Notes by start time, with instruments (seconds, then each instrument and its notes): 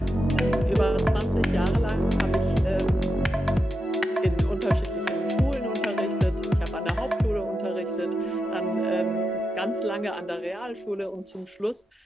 Already playing: detuned saw bass F#1, ambient pad A3 F#4 B4
0.00 ambient pad E4
0.07 closed hi-hat
0.30 closed hi-hat
0.39 marimba B4, finger snap
0.53 closed hi-hat, low woodblock
0.61 ambient pad E5, kick
0.69 ambient pad C#5
0.75 marimba A4, kick, closed hi-hat
0.99 closed hi-hat
1.07 kick, low woodblock
1.21 closed hi-hat
1.44 finger snap, closed hi-hat
1.66 closed hi-hat
1.75 kick
1.89 closed hi-hat
2.11 closed hi-hat
2.20 finger snap
2.34 closed hi-hat, low woodblock
2.57 kick, closed hi-hat
2.80 closed hi-hat
2.89 kick
3.02 closed hi-hat
3.25 finger snap, kick, closed hi-hat
3.34 low woodblock
3.48 closed hi-hat, low woodblock
3.56 ambient pad G#3, kick
3.71 closed hi-hat
3.94 ambient pad B4, closed hi-hat
4.03 finger snap
4.16 closed hi-hat, low woodblock
4.25 kick
4.39 kick, closed hi-hat
4.62 closed hi-hat
4.70 kick, low woodblock
4.85 closed hi-hat
5.07 finger snap, closed hi-hat
5.30 closed hi-hat
5.39 kick
5.53 closed hi-hat
5.75 closed hi-hat
5.84 finger snap
5.98 closed hi-hat, low woodblock
6.21 kick, closed hi-hat
6.43 closed hi-hat
6.52 kick
6.66 closed hi-hat
6.89 finger snap, kick, closed hi-hat
6.97 low woodblock
7.11 closed hi-hat, low woodblock
7.20 ambient pad A3, kick
7.29 ambient pad E4
7.36 ambient pad F#4
7.41 ambient pad C#5
7.50 ambient pad E5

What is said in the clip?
Ähm, über 20 Jahre lang habe ich ähm, in unterschiedlichen Schulen unterrichtet. Ich habe an der Hauptschule unterrichtet, dann ähm, ganz lange an der Realschule und zum Schluss